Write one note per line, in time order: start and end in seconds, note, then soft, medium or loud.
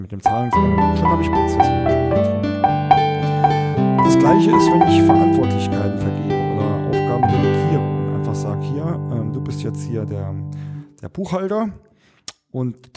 0.26 0.51 G5 medium
0.53 2.13 E2 medium
0.53 2.16 G3 soft
0.53 0.81 B5 medium
0.78 1.62 D4 soft
0.78 1.07 A5 medium
1.05 2.12 E3 soft
1.05 1.31 B5 medium
1.33 1.89 G4 medium
1.33 1.62 A5 medium
1.60 2.13 B2 medium
1.60 2.13 D4 soft
1.60 1.86 G5 medium
1.86 2.19 G4 medium
1.86 2.15 E5 medium
2.11 3.73 G2 medium
2.11 2.69 D5 medium
2.16 3.74 A3 medium
2.43 3.22 D4 soft
2.64 2.89 G5 medium
2.69 3.21 D3 soft
2.91 3.42 G5 medium
2.97 3.49 A4 medium
3.22 3.73 D3 medium
3.22 3.73 D4 soft
3.44 3.97 G5 medium
3.50 3.74 A4 medium
3.77 4.31 C3 medium
3.77 5.43 G3 medium
3.98 4.29 B5 medium
4.05 4.86 E4 medium
4.26 4.57 A5 medium
4.33 5.39 E3 medium
4.53 4.70 B5 medium
4.60 5.15 G4 medium
4.67 4.82 A5 medium
4.81 5.08 G5 medium
4.86 5.39 G2 medium
4.86 5.39 E4 medium
5.09 6.54 G5 medium
5.15 6.30 G4 medium
5.43 7.20 G2 medium
5.43 7.20 B3 medium
5.72 6.59 D4 soft
6.01 6.59 D3 medium
6.30 6.91 G4 medium
6.60 7.19 D3 medium
6.60 7.19 D4 soft
6.93 7.20 G4 medium
7.23 10.73 G2 medium
7.23 10.59 G5 medium
7.29 10.79 D3 medium
7.33 10.83 B3 soft
7.38 10.88 D4 soft
7.43 10.93 G4 soft